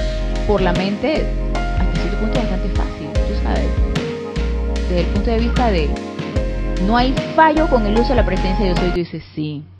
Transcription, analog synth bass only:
Already playing: F1
0.59 F1
1.17 F1
3.16 A#1
3.78 A#1
4.37 A#1
6.36 F1
6.98 F1
7.56 F1

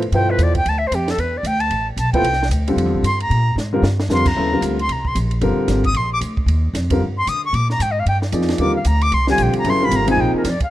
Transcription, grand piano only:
0.14 B2 F3 E4 A4 C5
2.14 F3 B3 E4 A4 C5
2.68 D3 G3 C4 F4 A4
3.73 D3 G3 C4 F4 A#4
4.11 D3 G3 C4 F4 A#4
4.36 C#3 F#3 B3 E4 A4
4.52 D3 G3 C4 F4 A#4
5.41 D3 G3 C4 F4 A#4
6.91 D3 G3 C4 F4 A#4
8.33 F3 A#3 D#4 G#4 D5
8.60 D3 G3 C4 F4 A#4
9.28 D3 G3 C4 F4 G4
9.65 C#3 F#3 B3 E4 A4
9.81 D3 G3 C4 F4 A#4
10.07 C3 F3 A#3 D#4 G#4

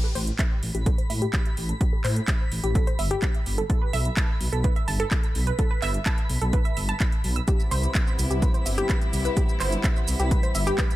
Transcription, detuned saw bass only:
0.15 A1
0.63 A1
0.75 A1
1.10 A2
1.57 A1
2.04 A2
2.52 A1
2.64 A1
2.99 G1
3.46 G1
3.93 B1
4.41 B1
4.53 B1
4.88 G1
5.35 B1
5.82 G1
6.30 B1
6.42 B1
6.77 G1
7.24 B1
7.71 C2
8.19 C2
8.31 C2
8.66 G1
9.13 C2
9.60 G1
10.08 C2
10.19 C2
10.55 G1

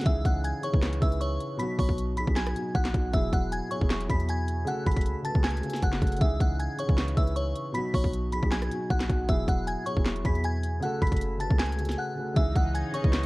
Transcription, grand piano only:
0.03 C#3 E3 D#4
0.08 G#4
0.61 C#3 E3 D#4
0.66 G#4
0.71 C#3 E3 D#4
0.76 B4
1.00 C#3 E3 D#4
1.04 B4
1.57 B2 F#3 D#4
1.62 F#4
2.15 B2 F#3 D#4
2.20 G#4
2.25 B2 F#3 D#4
2.30 G#4
2.53 B2 F#3 D#4
2.58 F#4
2.92 B2 F#3 D#4
2.97 F#4
3.11 B2 F#3 E4
3.16 G#4
3.69 B2 F#3 E4
3.74 G#4
3.79 B2 F#3 E4
3.84 G#4
4.07 B2 F#3 E4
4.12 G#4
4.65 C#3 A3 F#4
4.69 A4
5.23 C#3 A3 F#4
5.27 B4
5.33 C#3 A3 F#4
5.38 G#4
5.61 C#3 A3 F#4
5.66 A4
6.00 C#3 A3 F#4
6.04 A4
6.19 C#3 E3 D#4
6.24 G#4
6.76 C#3 E3 D#4
6.81 G#4
6.87 C#3 E3 D#4
6.91 B4
7.15 C#3 E3 D#4
7.20 B4
7.73 B2 F#3 D#4
7.77 F#4
8.31 B2 F#3 D#4
8.35 G#4
8.40 B2 F#3 D#4
8.45 G#4
8.69 B2 F#3 D#4
8.73 F#4
9.07 B2 F#3 D#4
9.12 F#4
9.27 B2 F#3 E4
9.31 G#4
9.84 B2 F#3 E4
9.89 G#4
9.94 B2 F#3 E4
9.99 G#4
10.23 B2 F#3 E4
10.28 G#4
10.80 C#3 A3 F#4
10.85 A4
11.38 C#3 A3 F#4
11.43 B4
11.48 C#3 A3 F#4
11.53 G#4
11.77 C#3 A3 F#4
11.81 A4
12.15 C#3 A3 F#4
12.20 A4
12.34 C#3 E3 D#4
12.39 G#4
12.92 C#3 E3 D#4
12.97 G#4
13.02 C#3 E3 D#4
13.07 B4

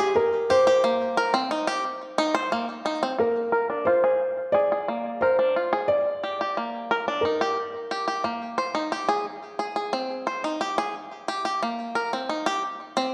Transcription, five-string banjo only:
0.00 G#4
0.50 G4
0.67 G4
0.84 A#3
1.17 A#4
1.34 C4
1.51 D#4
1.67 G4
2.18 D#4
2.35 C5
2.52 A#3
2.86 D#4
3.03 C4
3.18 A#3
3.52 A#4
3.70 D4
3.87 F4
4.04 G#4
4.54 G#4
4.72 G#4
4.88 A#3
5.22 A#4
5.39 D4
5.56 F4
5.73 G#4
6.24 G4
6.41 G4
6.57 A#3
6.91 A#4
7.08 D4
7.25 D#4
7.41 G4
7.91 G4
8.08 G4
8.24 A#3
8.58 C5
8.75 D#4
8.92 G4
9.09 G#4
9.59 G#4
9.76 G#4
9.93 C4
10.27 C5
10.44 D#4
10.61 G4
10.78 G#4
11.28 G4
11.45 G4
11.63 A#3
11.95 A#4
12.13 C4
12.29 D#4
12.46 G4
12.97 C4

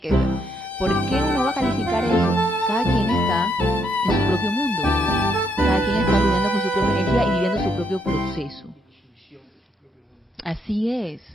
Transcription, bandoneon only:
0.87 G4 G5
1.11 A4 A5
1.36 G4 G5
1.61 E4 E5
1.86 F4 F5
2.22 G4 G5
2.36 A4 A5
4.83 G4 G5
5.33 A4 A5
5.58 B4 B5
8.07 C6

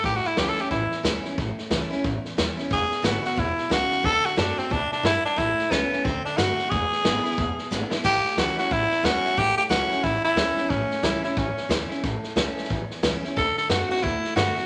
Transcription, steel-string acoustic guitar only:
0.04 A2
0.38 E3 G3 C#4 E4
0.57 C#4 E4
0.71 E2
1.03 E3 G3 C#4 E4
1.23 C#4 E4
1.38 A2
1.71 E3 G3 C#4 E4
1.90 C#4 E4
2.04 E2
2.37 E3 G3 C#4 E4
2.57 C#4 E4
2.70 E2
3.02 D3 G#3 B3 E4
3.22 B3 E4
3.36 B2
3.70 C#3
4.03 D3
4.36 D3 A3 C4 F#4
4.56 C4 F#4
4.70 C3
5.03 G2
5.36 A2
5.71 E3 G3 C#4 E4
5.91 C#4 E4
6.05 D3
6.37 D3 A3 C4 F#4
6.57 C4 F#4
6.71 E2
7.04 D3 G#3 B3 E4
7.23 B3 E4
7.37 B2
7.71 D3 G#3 B3 E4
7.90 B3 E4
8.04 A2
8.38 E3 G3 C#4 E4
8.57 C#4 E4
8.71 E2
9.03 E3 G3 C#4 E4
9.37 A2
9.69 E3 G3 C#4 E4
9.89 C#4 E4
10.03 E2
10.36 E3 G3 C#4 E4
10.56 C#4 E4
10.70 A2
11.03 E3 G3 C#4 E4
11.22 C#4 E4
11.69 E3 G3 C#4 E4
11.89 C#4 E4
12.04 A2
12.36 E3 G3 C#4 E4
12.70 E2
13.03 E3 G3 C#4 E4
13.22 C#4 E4
13.36 D3
13.69 D3 A3 C4 F#4
13.89 C4 F#4
14.02 A2
14.36 D3 A3 C4 F#4
14.55 C4 F#4

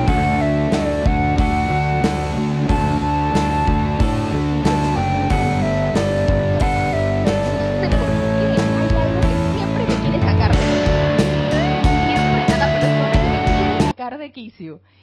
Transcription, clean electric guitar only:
Already playing: F#3
0.07 D3 D4 F#4 A4
0.72 D3 D4 F#4 A4
1.37 D3 D4 F#4 A4
2.02 D3 D4 F#4 A4
2.68 D3 D4 F#4 A4
3.33 D3 D4 F#4 A4
3.99 D3 D4 F#4 A4
4.64 D3 D4 F#4 A4
5.30 G3 B3 D4 A4
5.94 G3 B3 D4 A4
6.60 G3 B3 D4 A4
7.25 G3 B3 D4 A4
7.91 A2 A3 C#4 E4 A4
8.56 A3 C#4 E4 A4
9.21 A2 A3 C#4 E4 A4
9.86 A3 C#4 E4 A4
10.51 D3 D4 F#4 A4
13.12 D3 D4 F#4 A4

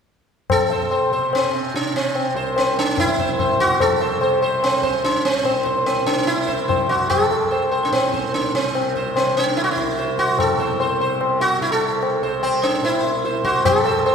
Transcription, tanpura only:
0.51 B2
1.10 C3
1.74 C3
2.34 C2
2.97 B2
3.58 C3
4.20 C3
4.82 C2
5.43 B2
6.05 C3
6.68 C3
7.29 C2
7.91 B2
8.53 C3
9.15 C3
9.76 C2
10.37 B2
11.00 C3
11.60 C3
12.21 C2
12.82 B2
13.43 C3
13.64 B2

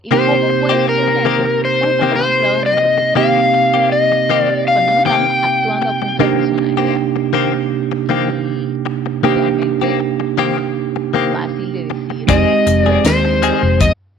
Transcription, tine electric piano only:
0.10 C3 A#3 C4 D#4 G4
3.15 C3 A#3 C4 D#4 G4
6.19 C3 A#3 D4 D#4 G4
9.23 C3 A#3 D4 D#4 G4
12.27 G#3 C4 D#4 G4

